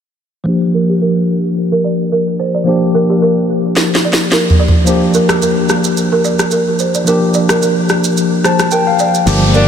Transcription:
0.44 2.61 F3 medium
0.44 2.62 A#3 medium
0.44 2.63 D4 medium
0.44 0.58 C5 medium
0.49 2.64 G4 medium
0.74 0.85 A#4 medium
0.89 0.98 G4 medium
1.02 1.21 A#4 medium
1.72 1.81 A#4 medium
1.84 1.95 D5 medium
2.12 2.23 A#4 medium
2.39 2.50 C5 medium
2.55 2.63 D5 medium
2.64 4.81 F3 medium
2.64 4.82 A#3 medium
2.64 4.83 D4 medium
2.64 2.78 C5 medium
2.69 4.84 G4 medium
2.95 3.05 A#4 medium
3.10 3.18 G4 medium
3.22 3.42 A#4 medium
3.77 snare medium
3.95 snare medium
4.05 4.15 D5 medium
4.13 snare medium
4.32 4.43 A#4 medium
4.32 snare medium
4.50 floor tom medium
4.60 4.70 D5 medium
4.68 floor tom medium
4.84 7.02 F3 medium
4.84 7.02 A#3 medium
4.84 7.03 D4 medium
4.84 4.98 C5 medium
4.84 shaker medium
4.89 7.04 G4 medium
5.14 5.25 A#4 medium
5.14 shaker medium
5.29 5.39 G4 medium
5.29 cross-stick loud
5.29 shaker medium
5.42 5.62 A#4 medium
5.42 shaker medium
5.69 cross-stick medium
5.69 shaker soft
5.84 shaker medium
5.97 shaker medium
6.12 6.21 A#4 medium
6.25 6.35 D5 medium
6.25 shaker soft
6.39 cross-stick medium
6.39 shaker medium
6.51 6.63 A#4 medium
6.51 shaker medium
6.79 6.91 C5 medium
6.79 shaker soft
6.95 7.04 D5 medium
6.95 shaker medium
7.04 9.22 F3 medium
7.04 9.23 A#3 medium
7.04 9.23 D4 medium
7.04 7.18 A#4 medium
7.04 shaker medium
7.09 9.24 G4 medium
7.34 7.46 D5 medium
7.34 shaker soft
7.49 7.59 A#4 medium
7.49 cross-stick loud
7.49 shaker medium
7.62 7.82 A#4 medium
7.62 shaker medium
7.89 cross-stick medium
7.89 shaker soft
8.04 shaker medium
8.17 shaker medium
8.44 8.56 C5 medium
8.44 8.70 A5 medium
8.44 cross-stick medium
8.44 shaker soft
8.59 cross-stick loud
8.59 shaker medium
8.71 8.83 A#4 medium
8.71 8.86 G5 medium
8.71 shaker medium
8.87 9.24 F5 medium
8.99 9.11 D5 medium
8.99 shaker medium
9.15 shaker medium
9.26 9.68 G1 loud
9.26 9.50 F3 medium
9.26 9.51 A#3 medium
9.26 9.51 D4 medium
9.26 9.52 G4 loud
9.26 9.38 C5 medium
9.26 downlifter medium
9.26 low conga medium
9.26 shaker medium
9.43 high conga medium
9.53 9.68 F3 medium
9.53 9.68 A#3 medium
9.53 9.68 D4 medium
9.53 9.62 F#4 medium
9.53 9.66 A#4 medium
9.53 shaker medium
9.62 9.68 G4 medium

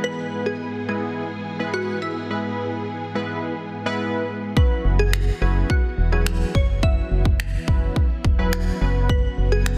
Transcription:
0.00 4.53 G#2 medium
0.00 4.53 E3 medium
0.00 0.66 G#3 medium
0.00 0.66 B3 medium
0.00 8.77 B3 medium
0.00 0.66 E4 medium
0.00 4.53 G#4 medium
0.00 0.66 B4 loud
0.00 0.43 B4 loud
0.46 0.87 G#4 loud
0.89 1.27 G#3 medium
0.89 1.27 B3 medium
0.89 1.27 E4 medium
0.89 1.41 G#4 medium
0.89 1.27 G#4 medium
1.59 1.97 G#3 medium
1.59 1.97 B3 medium
1.59 1.98 E4 medium
1.59 1.98 B4 medium
1.74 2.00 F#4 loud
2.02 2.55 E4 loud
2.30 2.76 G#3 medium
2.30 2.76 B3 medium
2.30 2.76 E4 medium
2.30 2.76 B4 medium
3.15 3.53 G#3 medium
3.15 3.53 B3 medium
3.15 3.53 E4 medium
3.15 3.53 B4 medium
3.86 4.24 G#3 medium
3.86 4.24 B3 medium
3.86 4.24 E4 medium
3.86 4.24 B4 loud
4.56 8.77 E3 medium
4.56 5.02 F#3 medium
4.56 5.02 C#4 medium
4.56 5.02 E4 medium
4.56 6.81 F#4 medium
4.56 5.02 B4 medium
4.56 4.96 B4 medium
4.56 kick loud
4.85 5.31 F#1 loud
4.99 5.41 G#4 medium
5.13 finger snap loud
5.41 5.65 F#1 medium
5.41 5.79 F#3 medium
5.41 5.79 C#4 medium
5.41 5.80 E4 medium
5.41 5.71 G#4 medium
5.41 5.80 B4 medium
5.70 6.14 F#4 medium
5.70 kick medium
5.98 6.44 E1 medium
6.12 6.50 F#3 medium
6.12 6.50 C#4 medium
6.12 6.50 E4 medium
6.12 6.56 G#4 medium
6.12 6.50 B4 medium
6.26 finger snap loud
6.55 7.01 F#1 medium
6.55 6.68 C#5 loud
6.55 kick loud
6.83 7.29 F#3 medium
6.83 7.29 C#4 medium
6.83 7.29 E4 medium
6.83 8.79 E4 medium
6.83 7.29 F#4 medium
6.83 7.92 E5 loud
6.83 kick loud
7.11 7.57 F#1 loud
7.25 kick medium
7.40 finger snap loud
7.68 7.91 F#1 medium
7.68 8.06 F#3 medium
7.68 8.06 C#4 medium
7.68 8.06 E4 medium
7.68 8.06 B4 medium
7.68 kick loud
7.96 kick medium
8.25 8.71 E1 medium
8.25 kick medium
8.38 8.77 F#3 loud
8.38 8.77 C#4 medium
8.38 8.77 E4 medium
8.38 8.77 B4 loud
8.53 finger snap loud
8.81 9.27 F#1 medium
8.81 9.78 C#3 medium
8.81 9.72 F#3 medium
8.81 9.72 B3 medium
8.81 9.78 B3 medium
8.81 9.72 C#4 medium
8.81 9.78 F#4 medium
8.81 9.72 B4 loud
9.09 9.53 B4 loud
9.09 kick loud
9.38 9.78 F#1 medium
9.52 9.78 G#4 medium
9.66 finger snap loud

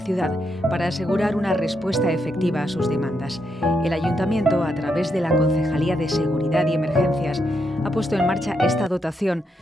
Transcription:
0.00 0.19 A2 soft
0.00 0.17 E3 medium
0.00 0.18 C#4 medium
0.00 0.18 E4 medium
0.00 0.23 A4 medium
0.00 0.23 C#5 medium
0.00 0.23 D5 medium
0.22 1.88 F#2 medium
0.22 1.89 A4 soft
0.22 0.66 F#5 medium
0.64 1.88 C#3 soft
0.64 1.08 E5 medium
1.08 1.90 A3 soft
1.08 1.52 D5 medium
1.50 1.90 C#5 medium
1.92 2.78 B2 soft
1.92 3.59 D4 medium
1.92 2.81 B4 medium
2.36 3.58 F#3 soft
2.79 3.60 B2 soft
2.79 3.38 G#4 medium
3.62 5.26 E2 medium
3.62 4.86 D5 medium
3.62 4.05 G#5 medium
4.04 5.26 B2 soft
4.04 4.47 F#5 medium
4.46 5.28 D3 medium
4.46 4.89 E5 medium
4.88 5.31 D5 medium
5.30 6.91 D#2 medium
5.30 6.92 D#4 medium
5.30 6.09 C5 medium
5.73 6.92 C3 soft
6.12 6.92 D#3 soft
6.12 6.50 G#4 medium
6.54 6.89 D#5 medium
6.88 6.95 D5 medium
6.95 8.57 C#2 medium
6.95 8.58 F4 medium
6.95 7.74 C#5 medium
7.37 8.57 G#2 medium
7.78 8.58 C#3 medium
8.20 8.62 F5 medium
8.60 8.87 B2 medium
8.60 8.87 D5 medium
8.60 8.87 F#5 loud

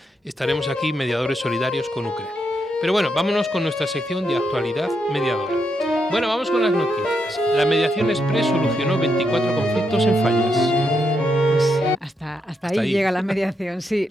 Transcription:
0.44 0.59 A#4 medium
0.61 0.75 C#5 medium
0.76 0.84 C5 medium
1.09 1.15 A#4 medium
1.25 1.31 C#5 medium
1.40 1.73 C5 medium
1.72 2.05 A#4 medium
2.04 2.37 G#4 medium
2.36 2.67 A4 medium
2.67 2.98 A#4 medium
2.99 3.16 C5 medium
3.15 3.30 C#5 medium
3.30 3.60 D#5 medium
3.61 4.23 C#5 medium
4.24 4.41 F4 medium
4.24 4.57 C5 medium
4.40 4.54 G#4 medium
4.55 4.63 G4 medium
4.55 4.87 A#4 medium
4.86 4.92 F4 medium
4.86 5.18 G#4 medium
5.02 5.16 G#4 medium
5.16 5.48 G4 medium
5.16 5.48 C5 medium
5.48 5.56 F4 medium
5.48 5.81 C#5 medium
5.80 6.11 D#4 medium
5.80 5.97 D#5 medium
5.96 6.11 F5 medium
6.11 6.19 E4 medium
6.11 6.19 E5 medium
6.43 6.75 F4 medium
6.43 6.59 C5 medium
6.58 6.72 C#5 medium
6.73 6.91 G4 medium
6.73 7.06 C5 medium
6.90 7.04 G#4 medium
7.05 7.13 A#4 medium
7.05 7.35 E5 medium
7.35 7.99 G#4 loud
7.35 7.98 F5 medium
8.00 8.06 A#2 medium
8.00 8.08 F4 medium
8.00 9.25 C#5 medium
8.16 8.34 C#3 medium
8.32 8.65 C3 medium
8.32 8.63 D#4 medium
8.64 8.79 A#2 medium
8.64 8.72 C#4 medium
8.79 8.97 C#3 medium
8.95 9.27 C3 medium
8.95 9.29 F4 medium
9.27 9.60 A#2 medium
9.27 9.58 F#4 medium
9.27 9.90 D#5 medium
9.59 9.90 G#2 medium
9.59 9.65 G#4 medium
9.75 9.81 A#4 medium
9.91 10.25 A2 loud
9.91 10.23 A4 medium
9.91 11.17 F5 medium
10.23 10.55 A#2 loud
10.23 10.41 F4 medium
10.40 10.57 F#4 medium
10.55 10.71 C3 medium
10.55 10.87 F4 medium
10.72 10.89 C#3 medium
10.87 11.21 D#3 medium
10.87 11.21 A4 medium
11.19 11.84 C#3 medium
11.19 11.83 A#4 medium
11.19 11.83 C#5 medium
11.83 11.95 D#3 medium
11.83 11.95 F#4 medium
11.83 11.95 D#5 medium
11.83 11.95 F#5 medium

